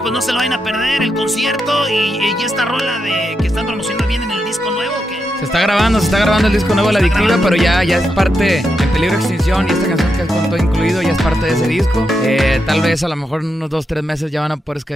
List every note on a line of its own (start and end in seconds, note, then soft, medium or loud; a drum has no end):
0.00 0.95 F#2 medium
0.00 0.95 E3 medium
0.00 0.95 F#3 medium
0.00 0.95 A3 medium
0.00 0.95 E4 medium
0.00 3.35 A4 medium
0.09 0.22 C#5 medium
0.39 0.52 C#5 medium
0.39 finger snap loud
0.69 0.82 E5 medium
0.99 5.75 A2 medium
0.99 3.35 E3 medium
0.99 5.75 E3 medium
0.99 3.35 A3 medium
0.99 3.35 C#4 medium
0.99 3.36 A4 medium
1.14 1.27 A4 medium
1.44 1.57 C#5 medium
1.59 1.85 B4 medium
1.59 finger snap loud
1.89 2.02 A4 medium
2.19 2.45 B4 medium
2.49 2.62 C#5 medium
2.79 2.92 C#5 medium
2.79 finger snap loud
3.09 3.22 E5 medium
3.39 5.75 E3 medium
3.39 5.75 A3 medium
3.39 5.75 C#4 medium
3.39 5.76 A4 medium
3.39 kick loud
3.39 swell medium
3.54 3.67 A4 medium
3.84 3.97 C#5 medium
3.99 4.25 B4 medium
3.99 finger snap loud
3.99 kick loud
4.29 4.42 A4 medium
4.59 4.85 B4 medium
4.89 5.02 C#5 medium
5.19 5.32 C#5 medium
5.49 5.62 E5 medium
5.79 6.09 F#2 loud
5.79 6.69 F#3 medium
5.79 6.69 A3 medium
5.79 6.69 C#4 medium
5.79 6.69 E4 medium
5.79 5.89 F#4 medium
5.79 6.69 A4 medium
5.79 kick loud
5.79 closed hi-hat medium
5.79 crash loud
5.79 impact medium
5.79 shaker medium
5.94 6.07 A4 medium
5.94 closed hi-hat medium
5.94 shaker medium
6.09 muted clean electric guitar stroke soft
6.09 open hi-hat medium
6.09 shaker medium
6.24 6.34 E2 loud
6.24 6.34 C#4 medium
6.24 6.37 C#5 medium
6.24 closed hi-hat medium
6.24 shaker medium
6.39 6.69 F#2 loud
6.39 6.49 A3 medium
6.39 6.65 B4 medium
6.39 kick loud
6.39 snare loud
6.39 clap loud
6.39 closed hi-hat medium
6.39 shaker medium
6.54 closed hi-hat medium
6.54 shaker medium
6.69 6.89 A2 loud
6.69 6.82 A4 medium
6.69 muted clean electric guitar stroke soft
6.69 open hi-hat medium
6.69 shaker medium
6.84 6.94 B3 medium
6.84 closed hi-hat medium
6.84 shaker medium
6.99 7.25 B4 loud
6.99 muted clean electric guitar stroke soft
6.99 kick loud
6.99 closed hi-hat medium
6.99 shaker medium
7.14 7.24 F#2 loud
7.14 closed hi-hat medium
7.14 shaker medium
7.29 7.96 F#3 medium
7.29 7.49 F#3 loud
7.29 7.96 A3 medium
7.29 7.39 C#4 medium
7.29 7.97 C#4 medium
7.29 7.97 E4 medium
7.29 7.97 A4 medium
7.29 7.42 C#5 medium
7.29 open hi-hat medium
7.29 shaker medium
7.44 7.54 A3 medium
7.44 closed hi-hat medium
7.44 shaker medium
7.59 7.79 F#2 loud
7.59 7.69 A3 medium
7.59 7.72 C#5 medium
7.59 kick loud
7.59 snare medium
7.59 clap loud
7.59 closed hi-hat medium
7.59 shaker medium
7.74 muted clean electric guitar stroke medium
7.74 closed hi-hat medium
7.74 shaker medium
7.89 8.09 F2 medium
7.89 8.02 E5 medium
7.89 open hi-hat medium
7.89 shaker medium
8.04 8.14 C#4 medium
8.04 closed hi-hat medium
8.04 shaker medium
8.19 8.49 F#2 loud
8.19 9.09 F#3 medium
8.19 9.09 A3 medium
8.19 9.09 C#4 medium
8.19 9.09 E4 medium
8.19 8.29 F#4 medium
8.19 9.09 A4 medium
8.19 kick loud
8.19 closed hi-hat medium
8.19 shaker medium
8.34 8.47 A4 medium
8.34 closed hi-hat medium
8.34 shaker medium
8.49 muted clean electric guitar stroke soft
8.49 open hi-hat medium
8.49 shaker medium
8.64 8.74 E2 loud
8.64 8.74 C#4 medium
8.64 8.77 C#5 medium
8.64 closed hi-hat medium
8.64 shaker medium
8.79 8.99 F#2 loud
8.79 8.89 A3 medium
8.79 9.05 B4 medium
8.79 kick loud
8.79 snare loud
8.79 clap loud
8.79 closed hi-hat medium
8.79 shaker medium
8.95 closed hi-hat medium
8.95 shaker medium
9.09 9.29 A2 medium
9.09 9.22 A4 medium
9.09 muted clean electric guitar stroke soft
9.09 open hi-hat medium
9.09 shaker medium
9.24 9.34 B3 medium
9.24 closed hi-hat medium
9.24 shaker medium
9.39 9.65 B4 medium
9.39 muted clean electric guitar stroke soft
9.39 kick loud
9.39 closed hi-hat medium
9.39 shaker medium
9.54 9.64 F#2 loud
9.54 closed hi-hat medium
9.54 shaker medium
9.69 10.36 F#3 medium
9.69 9.89 F#3 loud
9.69 10.37 A3 medium
9.69 10.37 C#4 medium
9.69 9.79 C#4 medium
9.69 10.37 E4 medium
9.69 10.37 A4 medium
9.69 9.82 C#5 medium
9.69 open hi-hat medium
9.69 shaker medium
9.84 9.94 A3 medium
9.84 closed hi-hat medium
9.84 shaker medium
9.99 10.19 F#2 loud
9.99 10.09 A3 medium
9.99 10.12 C#5 medium
9.99 kick loud
9.99 snare medium
9.99 clap loud
9.99 closed hi-hat medium
9.99 shaker medium
10.14 muted clean electric guitar stroke medium
10.14 closed hi-hat medium
10.14 shaker medium
10.29 10.49 G#2 loud
10.29 10.42 E5 medium
10.29 open hi-hat medium
10.29 shaker medium
10.44 10.54 C#4 medium
10.44 closed hi-hat medium
10.44 shaker medium
10.59 10.89 A2 loud
10.59 10.69 A3 medium
10.59 11.49 C#4 medium
10.59 11.49 E4 medium
10.59 11.49 A4 medium
10.59 kick loud
10.59 closed hi-hat medium
10.59 shaker medium
10.74 10.87 A4 medium
10.74 closed hi-hat medium
10.74 shaker medium
10.89 muted clean electric guitar stroke soft
10.89 open hi-hat medium
10.89 shaker medium
11.04 11.14 F#2 loud
11.04 11.14 C#4 medium
11.04 11.17 C#5 medium
11.04 closed hi-hat medium
11.04 shaker medium
11.19 11.39 A2 loud
11.19 11.29 A3 medium
11.19 11.45 B4 medium
11.19 kick loud
11.19 snare loud
11.19 clap loud
11.19 closed hi-hat medium
11.19 shaker medium
11.34 closed hi-hat medium
11.34 shaker medium
11.49 11.69 B2 medium
11.49 11.62 A4 medium
11.49 muted clean electric guitar stroke soft
11.49 open hi-hat medium
11.49 shaker medium
11.64 11.74 B3 medium
11.64 closed hi-hat medium
11.64 shaker medium
11.79 12.05 B4 loud
11.79 muted clean electric guitar stroke soft
11.79 kick loud
11.79 closed hi-hat medium
11.79 shaker medium
11.94 12.04 A2 loud
11.94 closed hi-hat medium
11.94 shaker medium
12.09 12.29 A3 loud
12.09 12.76 C#4 medium
12.09 12.19 C#4 medium
12.09 12.76 E4 medium
12.09 12.77 A4 medium
12.09 12.22 C#5 medium
12.09 open hi-hat medium
12.09 shaker medium
12.24 12.34 A3 medium
12.24 closed hi-hat medium
12.24 shaker medium
12.39 12.59 A2 medium
12.39 12.49 A3 medium
12.39 12.52 C#5 medium
12.39 kick loud
12.39 snare medium
12.39 clap loud
12.39 closed hi-hat medium
12.39 shaker medium
12.54 muted clean electric guitar stroke soft
12.54 closed hi-hat medium
12.54 shaker medium
12.69 12.89 G#2 loud
12.69 12.82 E5 medium
12.69 open hi-hat medium
12.69 shaker medium
12.84 12.94 C#4 medium
12.84 closed hi-hat medium
12.84 shaker medium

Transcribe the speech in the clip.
Pues no se lo vayan a perder el concierto y, y esta rola de que están promocionando bien en el disco nuevo, ¿o qué? Se está grabando, se está grabando el disco nuevo de La ¿Se Adictiva, grabando? pero ya, ya es parte en peligro de extinción y esta canción que es con todo incluido ya es parte de ese disco. Eh, tal vez a lo mejor en unos dos, tres meses ya van a poder